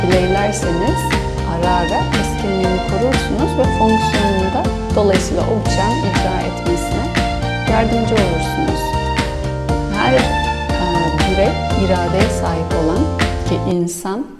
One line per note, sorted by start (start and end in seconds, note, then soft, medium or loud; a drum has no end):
0.00 0.11 A#1 medium
0.00 0.33 C3 medium
0.00 0.38 C3 medium
0.00 0.33 G3 medium
0.00 0.35 G3 medium
0.00 0.36 A#3 medium
0.00 0.12 C4 medium
0.00 0.12 D#4 medium
0.00 0.37 D#4 medium
0.00 0.12 G4 medium
0.00 0.37 A#4 medium
0.00 1.13 A#4 medium
0.00 0.12 G5 medium
0.11 0.84 C2 loud
0.11 0.58 C4 medium
0.11 0.58 D#4 medium
0.11 0.58 G4 medium
0.11 0.58 A4 medium
0.11 0.59 G5 medium
0.11 kick loud
0.11 snare loud
0.11 clap medium
0.11 ride medium
0.11 tambourine medium
0.36 0.61 G3 medium
0.36 0.61 A#3 medium
0.36 0.62 D#4 medium
0.36 0.63 A#4 medium
0.36 ride medium
0.61 0.87 C3 loud
0.61 0.85 G3 medium
0.61 0.87 A#3 medium
0.61 1.08 C4 medium
0.61 1.08 D#4 medium
0.61 0.88 D#4 medium
0.61 1.08 G4 medium
0.61 0.88 A#4 loud
0.61 1.08 C5 medium
0.61 1.38 A#5 medium
0.61 kick loud
0.61 ride medium
0.86 1.34 C2 medium
0.86 1.35 G3 medium
0.86 1.38 A#3 medium
0.86 1.38 D#4 medium
0.86 1.40 A#4 medium
0.86 floor tom medium
0.86 ride medium
1.00 ride soft
1.12 1.59 C4 medium
1.12 1.59 D#4 medium
1.12 1.59 G4 medium
1.12 1.59 A#4 medium
1.12 kick loud
1.12 snare loud
1.12 clap loud
1.12 ride loud
1.12 tambourine medium
1.25 floor tom medium
1.37 1.63 C2 medium
1.37 1.62 G3 medium
1.37 1.62 A#3 medium
1.37 1.64 D#4 medium
1.37 1.64 A#4 medium
1.37 snare soft
1.37 ride medium
1.62 1.98 D2 loud
1.62 2.34 D3 medium
1.62 2.00 F3 medium
1.62 2.08 A#3 medium
1.62 2.00 A#3 medium
1.62 2.09 D4 medium
1.62 2.00 D4 medium
1.62 2.09 F4 medium
1.62 2.09 A#4 medium
1.62 1.99 A#4 medium
1.62 2.10 A#5 loud
1.62 kick loud
1.62 ride medium
1.89 ride medium
2.00 2.12 C2 medium
2.00 2.39 D3 medium
2.00 2.36 F3 medium
2.00 2.38 A#3 medium
2.00 2.39 D4 medium
2.00 2.38 A#4 medium
2.13 2.85 D2 loud
2.13 2.59 A#3 medium
2.13 2.59 D4 medium
2.13 2.59 F4 medium
2.13 2.59 A#4 medium
2.13 2.30 G5 loud
2.13 kick loud
2.13 snare loud
2.13 clap medium
2.13 ride medium
2.13 tambourine medium
2.33 2.39 G5 medium
2.37 2.62 F3 medium
2.37 2.63 A#3 medium
2.37 2.63 D4 medium
2.37 2.64 A#4 medium
2.37 3.14 F5 loud
2.37 ride medium
2.63 2.88 D3 loud
2.63 2.86 F3 medium
2.63 2.88 A#3 loud
2.63 3.10 A#3 medium
2.63 3.10 D4 medium
2.63 2.89 D4 loud
2.63 3.10 F4 medium
2.63 2.90 A#4 loud
2.63 3.10 C5 medium
2.63 kick loud
2.63 ride medium
2.88 3.35 D2 medium
2.88 3.38 F3 medium
2.88 3.38 A#3 medium
2.88 3.39 D4 medium
2.88 3.40 A#4 medium
2.88 floor tom medium
2.88 ride medium
3.02 ride soft
3.13 3.60 A#3 medium
3.13 3.60 D4 medium
3.13 3.60 F4 medium
3.13 3.60 A#4 medium
3.13 3.25 G5 loud
3.13 kick loud
3.13 snare loud
3.13 clap medium
3.13 ride medium
3.13 tambourine medium
3.26 floor tom medium
3.38 3.63 D#2 medium
3.38 3.62 F3 medium
3.38 3.64 A#3 medium
3.38 3.65 D4 medium
3.38 3.66 A#4 medium
3.38 5.12 A5 loud
3.38 snare soft
3.38 ride medium
3.63 3.99 F2 loud
3.63 4.36 C3 medium
3.63 4.02 F3 medium
3.63 4.10 A3 medium
3.63 4.10 C4 medium
3.63 4.02 C4 medium
3.63 4.10 F4 medium
3.63 4.01 F4 medium
3.63 4.10 A4 medium
3.63 4.00 A4 medium
3.63 kick loud
3.63 ride medium
3.89 ride medium
4.01 4.14 D#2 medium
4.01 4.38 F3 medium
4.01 4.39 C4 medium
4.01 4.40 F4 medium
4.01 4.40 A4 medium
4.14 4.86 F2 loud
4.14 4.61 A3 medium
4.14 4.61 C4 medium
4.14 4.61 F4 medium
4.14 4.61 C5 loud
4.14 kick loud
4.14 snare loud
4.14 clap medium
4.14 ride medium
4.14 tambourine medium
4.27 ride soft
4.39 4.63 F3 medium
4.39 4.64 C4 medium
4.39 4.65 F4 medium
4.39 4.65 A4 medium
4.39 floor tom medium
4.39 ride medium
4.64 4.88 F3 medium
4.64 5.11 A3 medium
4.64 5.11 C4 medium
4.64 4.89 C4 medium
4.64 5.11 F4 medium
4.64 4.90 F4 loud
4.64 5.11 A4 medium
4.64 4.91 A4 loud
4.64 kick loud
4.64 ride medium
4.89 5.37 F2 medium
4.89 5.39 F3 medium
4.89 5.40 C4 medium
4.89 5.42 F4 medium
4.89 5.42 A4 medium
4.89 floor tom medium
4.89 ride medium
5.14 5.62 A3 medium
5.14 5.62 C4 medium
5.14 5.62 F4 medium
5.14 5.62 G4 medium
5.14 kick loud
5.14 snare loud
5.14 clap loud
5.14 ride medium
5.14 tambourine medium
5.28 floor tom medium
5.40 5.64 A1 medium
5.40 5.64 F3 medium
5.40 5.66 C4 medium
5.40 5.67 F4 medium
5.40 5.67 A4 medium
5.40 snare soft
5.40 ride medium
5.65 6.01 A#1 loud
5.65 6.38 A#2 medium
5.65 6.03 F3 medium
5.65 6.38 F3 medium
5.65 6.03 A#3 medium
5.65 6.12 D4 medium
5.65 6.02 D4 medium
5.65 6.12 F4 medium
5.65 6.12 A#4 medium
5.65 6.02 A#4 medium
5.65 6.12 D5 medium
5.65 6.12 F5 medium
5.65 6.13 A#5 loud
5.65 kick loud
5.65 crash medium
5.65 ride medium
5.91 ride medium
6.03 6.15 A1 medium
6.03 6.42 A#2 medium
6.03 6.42 D3 medium
6.03 6.39 F3 medium
6.03 6.41 A#3 medium
6.03 6.41 D4 medium
6.03 6.41 A#4 medium
6.15 6.88 A#1 loud
6.15 6.62 D4 medium
6.15 6.62 F4 medium
6.15 6.62 A#4 medium
6.15 6.62 D5 medium
6.15 6.62 F5 medium
6.15 6.41 G5 medium
6.15 kick loud
6.15 snare loud
6.15 clap medium
6.15 ride medium
6.15 tambourine medium
6.40 6.66 F3 medium
6.40 6.67 A#3 medium
6.40 6.67 D4 medium
6.40 6.68 A#4 medium
6.40 7.16 F5 medium
6.40 ride medium
6.66 6.92 A#2 medium
6.66 6.92 D3 medium
6.66 6.90 F3 loud
6.66 6.91 A#3 medium
6.66 7.13 D4 medium
6.66 6.92 D4 loud
6.66 7.13 F4 medium
6.66 7.13 A#4 medium
6.66 6.93 A#4 medium
6.66 7.13 D5 medium
6.66 7.13 F5 medium
6.66 kick loud
6.66 ride medium
6.91 7.38 A#1 loud
6.91 7.40 F3 medium
6.91 7.42 A#3 medium
6.91 7.43 D4 medium
6.91 7.44 A#4 medium
6.91 floor tom medium
6.91 ride medium
7.05 ride soft
7.16 7.63 D4 medium
7.16 7.63 F4 medium
7.16 7.63 A#4 medium
7.16 7.63 D5 medium
7.16 7.40 F5 loud
7.16 7.63 F5 medium
7.16 kick loud
7.16 snare loud
7.16 clap medium
7.16 ride medium
7.16 tambourine medium
7.29 floor tom medium
7.41 7.66 A#1 medium
7.41 7.66 F3 medium
7.41 7.67 A#3 medium
7.41 7.68 D4 medium
7.41 7.69 A#4 medium
7.41 7.66 G5 medium
7.41 snare soft
7.41 ride medium
7.67 8.02 C2 loud
7.67 8.39 C3 medium
7.67 8.05 G3 medium
7.67 8.39 G3 medium
7.67 8.05 A#3 medium
7.67 8.13 D#4 medium
7.67 8.04 D#4 medium
7.67 8.13 G4 medium
7.67 8.13 A#4 medium
7.67 8.04 A#4 medium
7.67 8.13 C5 medium
7.67 8.13 D#5 medium
7.67 8.18 F5 medium
7.67 kick loud
7.67 ride medium
7.93 ride medium
8.05 8.17 A#1 medium
8.05 8.44 C3 medium
8.05 8.41 G3 medium
8.05 8.43 A#3 medium
8.05 8.43 D#4 medium
8.05 8.43 A#4 medium
8.17 8.89 C2 loud
8.17 8.64 D#4 medium
8.17 8.64 G4 medium
8.17 8.64 A#4 medium
8.17 8.64 C5 medium
8.17 8.64 F5 medium
8.17 8.65 G5 medium
8.17 kick loud
8.17 snare loud
8.17 clap medium
8.17 ride medium
8.17 tambourine medium
8.42 8.67 G3 medium
8.42 8.68 A#3 medium
8.42 8.68 D#4 medium
8.42 8.69 A#4 medium
8.42 ride medium
8.67 8.93 C3 medium
8.67 8.91 G3 loud
8.67 8.92 A#3 loud
8.67 9.14 D#4 medium
8.67 8.94 D#4 loud
8.67 9.14 G4 medium
8.67 9.14 A#4 medium
8.67 8.94 A#4 loud
8.67 9.14 C5 medium
8.67 9.14 D#5 medium
8.67 9.44 A#5 medium
8.67 kick loud
8.67 ride medium
8.92 9.40 C2 loud
8.92 9.41 G3 medium
8.92 9.44 A#3 medium
8.92 9.44 D#4 medium
8.92 9.46 A#4 medium
8.92 floor tom medium
8.92 ride medium
9.06 ride soft
9.18 9.64 D#4 medium
9.18 9.65 G4 medium
9.18 9.65 A#4 medium
9.18 9.64 C5 medium
9.18 9.64 D5 medium
9.18 kick loud
9.18 snare loud
9.18 clap loud
9.18 ride medium
9.18 tambourine medium
9.31 floor tom medium
9.43 9.69 C2 medium
9.43 9.68 G3 medium
9.43 9.68 A#3 medium
9.43 9.69 D#4 medium
9.43 9.70 A#4 medium
9.43 snare soft
9.43 ride medium
9.68 10.04 D2 loud
9.68 10.40 D3 medium
9.68 10.06 F3 medium
9.68 10.06 A#3 medium
9.68 10.15 D4 medium
9.68 10.06 D4 medium
9.68 10.15 F4 medium
9.68 10.15 A#4 medium
9.68 10.05 A#4 medium
9.68 10.15 D5 medium
9.68 10.15 F5 medium
9.68 kick loud
9.68 ride medium
9.94 10.17 G5 loud
9.94 ride medium
10.06 10.18 C2 medium
10.06 10.45 D3 medium
10.06 10.42 F3 medium
10.06 10.44 A#3 medium
10.06 10.44 D4 medium
10.06 10.44 A#4 medium
10.18 10.91 D2 loud
10.18 10.65 D4 medium
10.18 10.65 F4 medium
10.18 10.65 A#4 medium
10.18 10.65 D5 medium
10.18 10.65 F5 medium
10.18 10.70 A5 loud
10.18 kick loud
10.18 snare loud
10.18 clap loud
10.18 ride medium
10.18 tambourine medium
10.43 10.68 F3 medium
10.43 10.69 A#3 medium
10.43 10.69 D4 medium
10.43 10.70 A#4 medium
10.43 ride medium
10.69 10.94 D3 medium
10.69 10.93 F3 loud
10.69 10.94 A#3 medium
10.69 11.15 D4 medium
10.69 10.95 D4 loud
10.69 11.15 F4 medium
10.69 11.15 A#4 medium
10.69 10.95 A#4 loud
10.69 11.15 D5 medium
10.69 11.15 F5 medium
10.69 11.17 A#5 loud
10.69 kick loud
10.69 ride medium
10.94 11.41 D2 loud
10.94 11.44 F3 medium
10.94 11.44 A#3 medium
10.94 11.45 D4 medium
10.94 11.46 A#4 medium
10.94 floor tom medium
10.94 ride medium
11.08 ride soft
11.19 11.66 D4 medium
11.19 11.66 F4 medium
11.19 11.66 A#4 medium
11.19 11.66 D5 medium
11.19 11.66 G5 medium
11.19 11.45 G5 loud
11.19 kick loud
11.19 snare loud
11.19 clap medium
11.19 ride medium
11.19 tambourine medium
11.33 floor tom medium
11.44 11.68 D#2 loud
11.44 11.69 F3 medium
11.44 11.70 A#3 medium
11.44 11.71 D4 medium
11.44 11.71 A#4 medium
11.44 12.21 F5 medium
11.44 snare soft
11.44 ride medium
11.70 12.05 F2 loud
11.70 12.42 C3 medium
11.70 12.08 F3 medium
11.70 12.16 C4 medium
11.70 12.08 C4 medium
11.70 12.16 F4 medium
11.70 12.07 F4 medium
11.70 12.16 A4 medium
11.70 12.06 A4 medium
11.70 12.16 C5 medium
11.70 12.16 F5 medium
11.70 kick loud
11.70 ride medium
11.96 ride medium
12.07 12.19 D#2 medium
12.07 12.44 F3 medium
12.07 12.45 C4 medium
12.07 12.46 F4 medium
12.07 12.45 A4 medium
12.20 12.92 F2 loud
12.20 12.66 C4 medium
12.20 12.66 F4 medium
12.20 12.66 A4 medium
12.20 12.66 C5 medium
12.20 12.66 D#5 loud
12.20 kick loud
12.20 snare loud
12.20 clap medium
12.20 ride medium
12.20 tambourine medium
12.34 ride soft
12.45 12.69 F3 medium
12.45 12.70 C4 medium
12.45 12.71 F4 medium
12.45 12.71 A4 medium
12.45 floor tom medium
12.45 ride medium
12.70 12.94 F3 medium
12.70 13.16 C4 medium
12.70 12.95 C4 medium
12.70 13.16 F4 medium
12.70 12.96 F4 loud
12.70 13.16 A4 medium
12.70 12.97 A4 loud
12.70 13.16 C5 medium
12.70 13.16 D5 loud
12.70 kick loud
12.70 ride medium
12.95 13.43 F2 medium
12.95 13.45 F3 medium
12.95 13.46 C4 medium
12.95 13.47 F4 medium
12.95 13.47 A4 medium
12.95 floor tom medium
12.95 ride medium
13.20 13.66 C4 medium
13.20 13.67 F4 medium
13.20 13.67 A4 medium
13.20 13.67 C5 medium
13.20 13.66 F5 medium
13.20 kick loud
13.20 snare loud
13.20 clap loud
13.20 ride medium
13.20 tambourine medium
13.34 floor tom medium
13.45 13.69 A1 medium
13.45 13.69 F3 medium
13.45 13.71 C4 medium
13.45 13.72 F4 medium
13.45 13.72 A4 medium
13.45 snare soft
13.45 ride medium